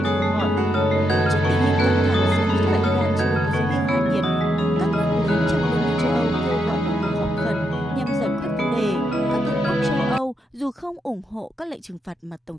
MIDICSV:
0, 0, Header, 1, 8, 480
1, 0, Start_track
1, 0, Tempo, 348837
1, 2470, Time_signature, 6, 2, 24, 8
1, 14006, End_track
2, 0, Start_track
2, 0, Title_t, "Glockenspiel"
2, 0, Program_c, 0, 9
2, 67, Note_on_c, 0, 87, 117
2, 380, Note_off_c, 0, 87, 0
2, 546, Note_on_c, 0, 83, 101
2, 860, Note_off_c, 0, 83, 0
2, 1030, Note_on_c, 0, 87, 82
2, 1342, Note_off_c, 0, 87, 0
2, 1509, Note_on_c, 0, 92, 117
2, 1821, Note_off_c, 0, 92, 0
2, 1994, Note_on_c, 0, 85, 85
2, 2303, Note_off_c, 0, 85, 0
2, 2476, Note_on_c, 0, 90, 87
2, 2784, Note_off_c, 0, 90, 0
2, 2949, Note_on_c, 0, 87, 124
2, 3261, Note_off_c, 0, 87, 0
2, 3438, Note_on_c, 0, 83, 87
2, 3744, Note_off_c, 0, 83, 0
2, 3918, Note_on_c, 0, 87, 84
2, 4225, Note_off_c, 0, 87, 0
2, 4394, Note_on_c, 0, 92, 110
2, 4703, Note_off_c, 0, 92, 0
2, 4871, Note_on_c, 0, 85, 82
2, 5182, Note_off_c, 0, 85, 0
2, 5346, Note_on_c, 0, 88, 88
2, 5660, Note_off_c, 0, 88, 0
2, 5828, Note_on_c, 0, 87, 109
2, 6141, Note_off_c, 0, 87, 0
2, 6307, Note_on_c, 0, 83, 73
2, 6620, Note_off_c, 0, 83, 0
2, 6791, Note_on_c, 0, 87, 75
2, 7102, Note_off_c, 0, 87, 0
2, 7269, Note_on_c, 0, 90, 105
2, 7581, Note_off_c, 0, 90, 0
2, 7749, Note_on_c, 0, 85, 75
2, 8061, Note_off_c, 0, 85, 0
2, 8230, Note_on_c, 0, 88, 72
2, 8542, Note_off_c, 0, 88, 0
2, 8716, Note_on_c, 0, 87, 89
2, 9024, Note_off_c, 0, 87, 0
2, 9192, Note_on_c, 0, 83, 63
2, 9502, Note_off_c, 0, 83, 0
2, 9669, Note_on_c, 0, 87, 61
2, 9981, Note_off_c, 0, 87, 0
2, 10151, Note_on_c, 0, 90, 89
2, 10462, Note_off_c, 0, 90, 0
2, 10634, Note_on_c, 0, 85, 67
2, 10943, Note_off_c, 0, 85, 0
2, 11356, Note_on_c, 0, 88, 78
2, 11664, Note_off_c, 0, 88, 0
2, 11832, Note_on_c, 0, 87, 96
2, 12142, Note_off_c, 0, 87, 0
2, 12315, Note_on_c, 0, 83, 85
2, 12623, Note_off_c, 0, 83, 0
2, 12792, Note_on_c, 0, 87, 71
2, 13102, Note_off_c, 0, 87, 0
2, 13270, Note_on_c, 0, 92, 96
2, 13582, Note_off_c, 0, 92, 0
2, 13751, Note_on_c, 0, 85, 89
2, 14006, Note_off_c, 0, 85, 0
2, 14006, End_track
3, 0, Start_track
3, 0, Title_t, "Vibraphone"
3, 0, Program_c, 1, 11
3, 51, Note_on_c, 1, 73, 84
3, 375, Note_off_c, 1, 73, 0
3, 542, Note_on_c, 1, 68, 92
3, 859, Note_off_c, 1, 68, 0
3, 1020, Note_on_c, 1, 73, 116
3, 1338, Note_off_c, 1, 73, 0
3, 1510, Note_on_c, 1, 71, 87
3, 1822, Note_off_c, 1, 71, 0
3, 1990, Note_on_c, 1, 78, 92
3, 2302, Note_off_c, 1, 78, 0
3, 2472, Note_on_c, 1, 71, 127
3, 2782, Note_off_c, 1, 71, 0
3, 2950, Note_on_c, 1, 73, 82
3, 3262, Note_off_c, 1, 73, 0
3, 3432, Note_on_c, 1, 68, 87
3, 3742, Note_off_c, 1, 68, 0
3, 3905, Note_on_c, 1, 73, 114
3, 4220, Note_off_c, 1, 73, 0
3, 4392, Note_on_c, 1, 71, 87
3, 4702, Note_off_c, 1, 71, 0
3, 4867, Note_on_c, 1, 78, 88
3, 5180, Note_off_c, 1, 78, 0
3, 5344, Note_on_c, 1, 73, 106
3, 5659, Note_off_c, 1, 73, 0
3, 5815, Note_on_c, 1, 75, 86
3, 6137, Note_off_c, 1, 75, 0
3, 6309, Note_on_c, 1, 68, 84
3, 6621, Note_off_c, 1, 68, 0
3, 6783, Note_on_c, 1, 75, 103
3, 7099, Note_off_c, 1, 75, 0
3, 7253, Note_on_c, 1, 73, 74
3, 7576, Note_off_c, 1, 73, 0
3, 7742, Note_on_c, 1, 78, 72
3, 8059, Note_off_c, 1, 78, 0
3, 8229, Note_on_c, 1, 73, 85
3, 8541, Note_off_c, 1, 73, 0
3, 8708, Note_on_c, 1, 75, 70
3, 9021, Note_off_c, 1, 75, 0
3, 9184, Note_on_c, 1, 68, 73
3, 9499, Note_off_c, 1, 68, 0
3, 9668, Note_on_c, 1, 75, 89
3, 9981, Note_off_c, 1, 75, 0
3, 10141, Note_on_c, 1, 73, 70
3, 10458, Note_off_c, 1, 73, 0
3, 10630, Note_on_c, 1, 78, 61
3, 10942, Note_off_c, 1, 78, 0
3, 11106, Note_on_c, 1, 73, 102
3, 11420, Note_off_c, 1, 73, 0
3, 11591, Note_on_c, 1, 75, 75
3, 11902, Note_off_c, 1, 75, 0
3, 12078, Note_on_c, 1, 68, 75
3, 12385, Note_off_c, 1, 68, 0
3, 12558, Note_on_c, 1, 75, 99
3, 12864, Note_off_c, 1, 75, 0
3, 13028, Note_on_c, 1, 73, 77
3, 13341, Note_off_c, 1, 73, 0
3, 13516, Note_on_c, 1, 80, 72
3, 13824, Note_off_c, 1, 80, 0
3, 14006, End_track
4, 0, Start_track
4, 0, Title_t, "Alto flute"
4, 0, Program_c, 2, 73
4, 0, Note_on_c, 2, 69, 100
4, 5049, Note_off_c, 2, 69, 0
4, 5348, Note_on_c, 2, 68, 86
4, 10814, Note_off_c, 2, 68, 0
4, 11113, Note_on_c, 2, 71, 80
4, 14006, Note_off_c, 2, 71, 0
4, 14006, End_track
5, 0, Start_track
5, 0, Title_t, "Grand piano"
5, 0, Program_c, 3, 0
5, 0, Note_on_c, 3, 61, 86
5, 72, Note_on_c, 3, 68, 122
5, 143, Note_off_c, 3, 61, 0
5, 312, Note_on_c, 3, 69, 94
5, 382, Note_off_c, 3, 68, 0
5, 548, Note_on_c, 3, 61, 91
5, 622, Note_off_c, 3, 69, 0
5, 787, Note_on_c, 3, 66, 120
5, 861, Note_off_c, 3, 61, 0
5, 1027, Note_on_c, 3, 69, 93
5, 1101, Note_off_c, 3, 66, 0
5, 1263, Note_on_c, 3, 63, 92
5, 1341, Note_off_c, 3, 69, 0
5, 1508, Note_on_c, 3, 66, 127
5, 1579, Note_off_c, 3, 63, 0
5, 1756, Note_on_c, 3, 69, 91
5, 1821, Note_off_c, 3, 66, 0
5, 1993, Note_on_c, 3, 71, 88
5, 2064, Note_off_c, 3, 69, 0
5, 2233, Note_on_c, 3, 61, 114
5, 2303, Note_off_c, 3, 71, 0
5, 2475, Note_on_c, 3, 66, 86
5, 2543, Note_off_c, 3, 61, 0
5, 2705, Note_on_c, 3, 61, 90
5, 2783, Note_off_c, 3, 66, 0
5, 2953, Note_on_c, 3, 68, 103
5, 3020, Note_off_c, 3, 61, 0
5, 3193, Note_on_c, 3, 69, 97
5, 3263, Note_off_c, 3, 68, 0
5, 3427, Note_on_c, 3, 61, 90
5, 3503, Note_off_c, 3, 69, 0
5, 3672, Note_on_c, 3, 66, 109
5, 3740, Note_off_c, 3, 61, 0
5, 3912, Note_on_c, 3, 69, 86
5, 3982, Note_off_c, 3, 66, 0
5, 4154, Note_on_c, 3, 63, 83
5, 4222, Note_off_c, 3, 69, 0
5, 4396, Note_on_c, 3, 66, 106
5, 4463, Note_off_c, 3, 63, 0
5, 4637, Note_on_c, 3, 69, 90
5, 4704, Note_off_c, 3, 66, 0
5, 4874, Note_on_c, 3, 71, 91
5, 4944, Note_off_c, 3, 69, 0
5, 5115, Note_on_c, 3, 61, 112
5, 5183, Note_off_c, 3, 71, 0
5, 5354, Note_on_c, 3, 64, 79
5, 5423, Note_off_c, 3, 61, 0
5, 5599, Note_on_c, 3, 61, 73
5, 5663, Note_off_c, 3, 64, 0
5, 5830, Note_on_c, 3, 66, 100
5, 5905, Note_off_c, 3, 61, 0
5, 6075, Note_on_c, 3, 68, 85
5, 6142, Note_off_c, 3, 66, 0
5, 6309, Note_on_c, 3, 61, 92
5, 6384, Note_off_c, 3, 68, 0
5, 6551, Note_on_c, 3, 64, 95
5, 6621, Note_off_c, 3, 61, 0
5, 6786, Note_on_c, 3, 68, 77
5, 6862, Note_off_c, 3, 64, 0
5, 7033, Note_on_c, 3, 63, 72
5, 7100, Note_off_c, 3, 68, 0
5, 7276, Note_on_c, 3, 64, 101
5, 7343, Note_off_c, 3, 63, 0
5, 7516, Note_on_c, 3, 68, 68
5, 7584, Note_off_c, 3, 64, 0
5, 7753, Note_on_c, 3, 71, 63
5, 7824, Note_off_c, 3, 68, 0
5, 7995, Note_on_c, 3, 61, 96
5, 8063, Note_off_c, 3, 71, 0
5, 8238, Note_on_c, 3, 64, 64
5, 8303, Note_off_c, 3, 61, 0
5, 8474, Note_on_c, 3, 61, 67
5, 8544, Note_off_c, 3, 64, 0
5, 8715, Note_on_c, 3, 66, 87
5, 8783, Note_off_c, 3, 61, 0
5, 8958, Note_on_c, 3, 68, 67
5, 9023, Note_off_c, 3, 66, 0
5, 9199, Note_on_c, 3, 61, 67
5, 9264, Note_off_c, 3, 68, 0
5, 9433, Note_on_c, 3, 64, 91
5, 9505, Note_off_c, 3, 61, 0
5, 9672, Note_on_c, 3, 68, 64
5, 9743, Note_off_c, 3, 64, 0
5, 9907, Note_on_c, 3, 63, 68
5, 9982, Note_off_c, 3, 68, 0
5, 10150, Note_on_c, 3, 64, 89
5, 10221, Note_off_c, 3, 63, 0
5, 10388, Note_on_c, 3, 68, 73
5, 10461, Note_off_c, 3, 64, 0
5, 10629, Note_on_c, 3, 71, 66
5, 10701, Note_off_c, 3, 68, 0
5, 10868, Note_on_c, 3, 61, 85
5, 10941, Note_off_c, 3, 71, 0
5, 11087, Note_off_c, 3, 61, 0
5, 11108, Note_on_c, 3, 61, 98
5, 11350, Note_on_c, 3, 64, 77
5, 11421, Note_off_c, 3, 61, 0
5, 11589, Note_on_c, 3, 61, 78
5, 11662, Note_off_c, 3, 64, 0
5, 11832, Note_on_c, 3, 68, 95
5, 11901, Note_off_c, 3, 61, 0
5, 12077, Note_on_c, 3, 71, 79
5, 12142, Note_off_c, 3, 68, 0
5, 12315, Note_on_c, 3, 61, 83
5, 12384, Note_off_c, 3, 71, 0
5, 12554, Note_on_c, 3, 64, 95
5, 12623, Note_off_c, 3, 61, 0
5, 12793, Note_on_c, 3, 71, 66
5, 12863, Note_off_c, 3, 64, 0
5, 13033, Note_on_c, 3, 63, 79
5, 13103, Note_off_c, 3, 71, 0
5, 13273, Note_on_c, 3, 64, 94
5, 13343, Note_off_c, 3, 63, 0
5, 13516, Note_on_c, 3, 71, 80
5, 13583, Note_off_c, 3, 64, 0
5, 13754, Note_on_c, 3, 73, 86
5, 13824, Note_off_c, 3, 71, 0
5, 14006, Note_off_c, 3, 73, 0
5, 14006, End_track
6, 0, Start_track
6, 0, Title_t, "Violin section"
6, 0, Program_c, 4, 48
6, 0, Note_on_c, 4, 63, 99
6, 0, Note_on_c, 4, 69, 96
6, 5050, Note_off_c, 4, 63, 0
6, 5051, Note_off_c, 4, 69, 0
6, 5347, Note_on_c, 4, 63, 94
6, 5349, Note_on_c, 4, 68, 93
6, 10813, Note_off_c, 4, 63, 0
6, 10814, Note_off_c, 4, 68, 0
6, 11107, Note_on_c, 4, 64, 80
6, 11112, Note_on_c, 4, 59, 84
6, 14006, Note_off_c, 4, 59, 0
6, 14006, Note_off_c, 4, 64, 0
6, 14006, End_track
7, 0, Start_track
7, 0, Title_t, "Marimba"
7, 0, Program_c, 5, 12
7, 0, Note_on_c, 5, 56, 82
7, 63, Note_on_c, 5, 54, 87
7, 140, Note_off_c, 5, 56, 0
7, 305, Note_on_c, 5, 57, 112
7, 379, Note_off_c, 5, 54, 0
7, 547, Note_on_c, 5, 56, 94
7, 620, Note_off_c, 5, 57, 0
7, 782, Note_on_c, 5, 57, 88
7, 860, Note_off_c, 5, 56, 0
7, 1025, Note_on_c, 5, 49, 115
7, 1099, Note_off_c, 5, 57, 0
7, 1257, Note_on_c, 5, 57, 97
7, 1340, Note_off_c, 5, 49, 0
7, 1503, Note_on_c, 5, 51, 95
7, 1577, Note_off_c, 5, 57, 0
7, 1737, Note_on_c, 5, 49, 126
7, 1819, Note_off_c, 5, 51, 0
7, 1982, Note_on_c, 5, 59, 94
7, 2057, Note_off_c, 5, 49, 0
7, 2224, Note_on_c, 5, 57, 90
7, 2299, Note_off_c, 5, 59, 0
7, 2459, Note_on_c, 5, 59, 119
7, 2540, Note_off_c, 5, 57, 0
7, 2708, Note_on_c, 5, 56, 83
7, 2778, Note_off_c, 5, 59, 0
7, 2946, Note_on_c, 5, 54, 89
7, 3021, Note_off_c, 5, 56, 0
7, 3192, Note_on_c, 5, 57, 116
7, 3260, Note_off_c, 5, 54, 0
7, 3428, Note_on_c, 5, 56, 90
7, 3502, Note_off_c, 5, 57, 0
7, 3668, Note_on_c, 5, 57, 86
7, 3741, Note_off_c, 5, 56, 0
7, 3903, Note_on_c, 5, 49, 107
7, 3981, Note_off_c, 5, 57, 0
7, 4145, Note_on_c, 5, 57, 89
7, 4219, Note_off_c, 5, 49, 0
7, 4391, Note_on_c, 5, 51, 90
7, 4460, Note_off_c, 5, 57, 0
7, 4628, Note_on_c, 5, 49, 122
7, 4702, Note_off_c, 5, 51, 0
7, 4862, Note_on_c, 5, 59, 95
7, 4941, Note_off_c, 5, 49, 0
7, 5102, Note_on_c, 5, 57, 84
7, 5179, Note_off_c, 5, 59, 0
7, 5348, Note_on_c, 5, 59, 113
7, 5419, Note_off_c, 5, 57, 0
7, 5586, Note_on_c, 5, 54, 78
7, 5661, Note_off_c, 5, 59, 0
7, 5826, Note_on_c, 5, 52, 89
7, 5900, Note_off_c, 5, 54, 0
7, 6067, Note_on_c, 5, 56, 110
7, 6140, Note_off_c, 5, 52, 0
7, 6304, Note_on_c, 5, 54, 80
7, 6381, Note_off_c, 5, 56, 0
7, 6554, Note_on_c, 5, 56, 69
7, 6619, Note_off_c, 5, 54, 0
7, 6786, Note_on_c, 5, 49, 106
7, 6863, Note_off_c, 5, 56, 0
7, 7035, Note_on_c, 5, 56, 82
7, 7100, Note_off_c, 5, 49, 0
7, 7279, Note_on_c, 5, 51, 73
7, 7343, Note_off_c, 5, 56, 0
7, 7513, Note_on_c, 5, 49, 91
7, 7585, Note_off_c, 5, 51, 0
7, 7756, Note_on_c, 5, 59, 76
7, 7823, Note_off_c, 5, 49, 0
7, 7992, Note_on_c, 5, 56, 65
7, 8064, Note_off_c, 5, 59, 0
7, 8234, Note_on_c, 5, 59, 93
7, 8302, Note_off_c, 5, 56, 0
7, 8475, Note_on_c, 5, 54, 66
7, 8543, Note_off_c, 5, 59, 0
7, 8713, Note_on_c, 5, 52, 63
7, 8784, Note_off_c, 5, 54, 0
7, 8956, Note_on_c, 5, 56, 90
7, 9023, Note_off_c, 5, 52, 0
7, 9188, Note_on_c, 5, 54, 68
7, 9264, Note_off_c, 5, 56, 0
7, 9429, Note_on_c, 5, 56, 72
7, 9501, Note_off_c, 5, 54, 0
7, 9672, Note_on_c, 5, 49, 89
7, 9741, Note_off_c, 5, 56, 0
7, 9914, Note_on_c, 5, 56, 70
7, 9982, Note_off_c, 5, 49, 0
7, 10144, Note_on_c, 5, 51, 65
7, 10223, Note_off_c, 5, 56, 0
7, 10379, Note_on_c, 5, 49, 88
7, 10459, Note_off_c, 5, 51, 0
7, 10617, Note_on_c, 5, 59, 66
7, 10698, Note_off_c, 5, 49, 0
7, 10858, Note_on_c, 5, 56, 63
7, 10937, Note_off_c, 5, 59, 0
7, 11095, Note_on_c, 5, 61, 99
7, 11178, Note_off_c, 5, 56, 0
7, 11341, Note_on_c, 5, 56, 79
7, 11416, Note_off_c, 5, 61, 0
7, 11571, Note_on_c, 5, 52, 75
7, 11659, Note_off_c, 5, 56, 0
7, 11818, Note_on_c, 5, 59, 105
7, 11895, Note_off_c, 5, 52, 0
7, 12063, Note_on_c, 5, 56, 77
7, 12138, Note_off_c, 5, 59, 0
7, 12301, Note_on_c, 5, 59, 77
7, 12379, Note_off_c, 5, 56, 0
7, 12544, Note_on_c, 5, 49, 95
7, 12618, Note_off_c, 5, 59, 0
7, 12789, Note_on_c, 5, 59, 77
7, 12859, Note_off_c, 5, 49, 0
7, 13028, Note_on_c, 5, 51, 79
7, 13101, Note_off_c, 5, 59, 0
7, 13277, Note_on_c, 5, 49, 95
7, 13341, Note_off_c, 5, 51, 0
7, 13518, Note_on_c, 5, 61, 84
7, 13584, Note_off_c, 5, 49, 0
7, 13754, Note_on_c, 5, 59, 78
7, 13824, Note_off_c, 5, 61, 0
7, 14006, Note_off_c, 5, 59, 0
7, 14006, End_track
8, 0, Start_track
8, 0, Title_t, "Cello"
8, 0, Program_c, 6, 42
8, 0, Note_on_c, 6, 42, 97
8, 5196, Note_off_c, 6, 42, 0
8, 5349, Note_on_c, 6, 40, 87
8, 10958, Note_off_c, 6, 40, 0
8, 11120, Note_on_c, 6, 37, 85
8, 14006, Note_off_c, 6, 37, 0
8, 14006, End_track
0, 0, End_of_file